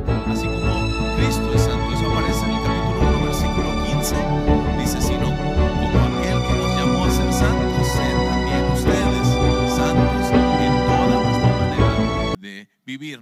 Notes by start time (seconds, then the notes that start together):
0.08 A1 A2 A3 C#4 E4 A4 A5 E6, taiko
0.26 A2 A3 C#4 E4
0.44 A1 A2 C#4 E4
0.62 A2 C#4 E4, taiko
0.81 A2
0.99 A2 A3 C#4 E4, taiko mid
1.18 A1 A2 C#4 E4, taiko
1.36 A3
1.54 A1 A2 C#4 E4 C#6, taiko
1.73 A2 C#4 E4, taiko mid
1.91 A1 A2 C#4 E4, taiko mid
2.09 A2 C#4 E4, taiko
2.27 A1 A2 A3 C#4 E4, taiko mid
2.46 A2 A3 C#4 E4
2.64 A1 A2 C#4 E4
2.83 A2, taiko mid
3.01 D1 D2 D3 F#3 D4 F#4 D5 F#5 D6, taiko
3.20 D3 D4 F#4
3.38 D2 D3 D4 F#4
3.55 D2 D3 D4 F#4, taiko
3.74 D2
3.92 D3 D4 F#4, taiko mid
4.10 D2 D3 D4 F#4 G5, taiko
4.29 D3
4.47 D2 D3 D4 F#4 A5, taiko
4.65 D2 D3 D4 F#4, taiko mid
4.84 D2 D3 D4 F#4, taiko mid
5.02 D2 D3 D4 F#4, taiko
5.20 D2 D3 D4 F#4 A5, taiko mid
5.38 D3 D4 F#4
5.57 D2 D3 D4 F#4
5.75 D2, taiko mid
5.93 B1 B2 F#3 B3 C#4 F#4 B4 D6, taiko
6.12 B2 B3 C#4 F#4
6.30 B1 B2 C#4 F#4
6.48 B2 C#4 F#4, taiko
6.67 B2
6.85 B2 B3 C#4 F#4, taiko mid
7.02 B1 B2 C#4 F#4, taiko
7.22 B3
7.39 B1 B2 C#4 F#4 B5, taiko
7.58 B2 C#4 F#4, taiko mid
7.76 B1 B2 C#4 F#4, taiko mid
7.94 B2 C#4 F#4, taiko
8.13 B1 B2 B3 C#4 F#4, taiko mid
8.31 B2 B3 C#4 F#4
8.49 B1 B2 C#4 F#4
8.68 B2, taiko mid
8.85 B1 B2 G3 B3 D4 G4 B4 G5 D6, taiko
9.04 B2 B3 D4
9.23 B1 B2 B3 D4
9.41 B2 B3 D4, taiko
9.59 B2
9.77 B2 B3 D4, taiko mid
9.95 B1 B2 B3 D4 G5, taiko
10.14 B3
10.32 B1 B2 B3 D4 B5, taiko
10.51 B2 B3 D4, taiko mid
10.69 B1 B2 B3 D4, taiko mid
10.87 B2 B3 D4, taiko
11.04 B1 B2 B3 D4 B5, taiko high
11.24 B2 B3 D4, taiko low-mid
11.42 B1 B2 B3 D4, taiko low-mid
11.60 B2, taiko low
11.78 A1 A2 E3 A3 C#4 E4 A4 C#5 E5 C#6, taiko
11.97 A2 A3 C#4 E4
12.15 A1 A2 C#4 E4